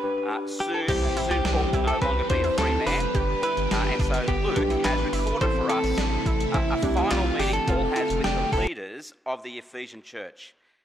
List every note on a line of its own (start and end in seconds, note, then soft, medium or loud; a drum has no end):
0.00 0.77 D4 medium
0.00 0.77 G4 medium
0.00 0.28 B4 medium
0.00 0.77 B4 medium
0.60 0.73 G4 medium
0.74 0.79 A4 medium
0.88 1.08 C2 loud
0.88 3.13 E3 medium
0.88 5.37 G3 medium
0.88 3.13 C4 medium
0.88 1.87 E4 medium
0.88 1.11 G4 medium
0.88 1.30 G4 loud
0.88 5.37 G4 medium
0.88 1.87 G4 medium
0.88 1.87 C5 medium
0.88 kick loud
0.88 closed hi-hat medium
0.88 crash loud
0.88 impact medium
1.17 1.40 E4 medium
1.17 closed hi-hat medium
1.31 1.41 C2 medium
1.31 1.87 G4 loud
1.31 closed hi-hat soft
1.45 1.65 C2 loud
1.45 1.68 D4 medium
1.45 snare loud
1.45 closed hi-hat medium
1.73 1.93 C2 loud
1.73 1.96 E4 medium
1.73 kick medium
1.73 closed hi-hat medium
1.87 2.01 A4 medium
1.87 closed hi-hat medium
2.02 2.21 C2 loud
2.02 2.25 C4 medium
2.02 2.30 B4 loud
2.02 kick medium
2.02 closed hi-hat medium
2.30 2.50 E2 medium
2.30 2.41 D4 medium
2.30 3.04 E4 medium
2.30 3.04 G4 medium
2.30 3.04 C5 medium
2.30 2.56 C5 loud
2.30 kick medium
2.30 closed hi-hat medium
2.44 2.56 E4 medium
2.44 closed hi-hat medium
2.58 2.78 D2 loud
2.58 2.81 C4 medium
2.58 2.85 A4 loud
2.58 snare loud
2.58 clap medium
2.58 closed hi-hat medium
2.86 3.06 F1 loud
2.86 3.09 D4 medium
2.86 3.42 B4 loud
2.86 open hi-hat medium
3.00 closed hi-hat medium
3.15 3.35 G1 loud
3.15 5.39 D3 medium
3.15 5.39 B3 medium
3.15 4.13 D4 medium
3.15 4.13 G4 medium
3.15 3.38 G4 loud
3.15 4.13 B4 medium
3.15 kick loud
3.15 closed hi-hat medium
3.43 3.66 E4 medium
3.43 4.31 B4 loud
3.43 closed hi-hat medium
3.57 3.67 G1 loud
3.57 closed hi-hat soft
3.71 3.91 G1 loud
3.71 3.94 D4 medium
3.71 snare loud
3.71 closed hi-hat medium
3.99 4.19 G1 loud
3.99 4.23 D4 medium
3.99 kick loud
3.99 closed hi-hat medium
4.14 closed hi-hat medium
4.28 4.48 G1 loud
4.28 4.51 B3 medium
4.28 4.86 G4 loud
4.28 kick medium
4.28 closed hi-hat medium
4.56 4.76 B1 loud
4.56 4.68 D4 medium
4.56 5.30 D4 medium
4.56 5.30 G4 medium
4.56 5.30 B4 medium
4.56 kick medium
4.56 closed hi-hat medium
4.70 4.82 E4 medium
4.70 closed hi-hat soft
4.84 5.04 A1 loud
4.84 5.07 D4 medium
4.84 5.41 B4 loud
4.84 snare loud
4.84 clap medium
4.84 closed hi-hat medium
5.13 5.33 G1 loud
5.13 5.36 E4 medium
5.13 open hi-hat medium
5.27 closed hi-hat medium
5.41 5.61 A1 loud
5.41 7.65 C3 medium
5.41 7.65 E3 medium
5.41 7.65 A3 medium
5.41 6.40 C4 medium
5.41 6.40 E4 medium
5.41 7.65 E4 medium
5.41 6.40 A4 medium
5.41 5.64 A4 medium
5.41 5.69 C5 loud
5.41 kick loud
5.41 closed hi-hat medium
5.69 5.92 E4 medium
5.69 6.57 A4 loud
5.69 closed hi-hat medium
5.84 5.94 A1 medium
5.84 closed hi-hat medium
5.98 6.18 A1 loud
5.98 6.21 D4 medium
5.98 snare loud
5.98 closed hi-hat medium
6.26 6.46 A1 loud
6.26 6.49 E4 medium
6.26 kick medium
6.26 closed hi-hat medium
6.40 closed hi-hat medium
6.54 6.74 A1 loud
6.54 6.77 C4 medium
6.54 7.11 E4 medium
6.54 kick medium
6.54 closed hi-hat medium
6.82 7.03 C2 medium
6.82 7.57 C4 medium
6.82 6.94 D4 medium
6.82 7.57 E4 medium
6.82 7.57 G4 medium
6.82 kick medium
6.82 closed hi-hat medium
6.97 7.08 E4 medium
6.97 closed hi-hat soft
7.11 7.31 B1 loud
7.11 7.34 C4 medium
7.11 7.40 F4 medium
7.11 snare loud
7.11 clap medium
7.11 closed hi-hat medium
7.39 7.59 G1 medium
7.39 7.62 D4 medium
7.39 7.52 G4 medium
7.39 open hi-hat medium
7.53 8.20 A4 medium
7.53 closed hi-hat medium
7.68 7.87 F1 loud
7.68 8.68 D3 medium
7.68 8.68 A3 medium
7.68 8.68 C4 medium
7.68 8.66 C4 medium
7.68 8.68 F4 medium
7.68 8.66 F4 medium
7.68 7.91 F4 loud
7.68 8.66 A4 medium
7.68 kick loud
7.68 closed hi-hat medium
7.96 8.19 E4 medium
7.96 closed hi-hat medium
8.10 8.20 F1 medium
8.10 closed hi-hat medium
8.24 8.44 F1 loud
8.24 8.47 D4 medium
8.24 8.50 G4 medium
8.24 snare loud
8.24 closed hi-hat medium
8.52 8.68 F1 loud
8.52 8.68 E4 medium
8.52 8.68 A4 medium
8.52 kick medium
8.52 open hi-hat medium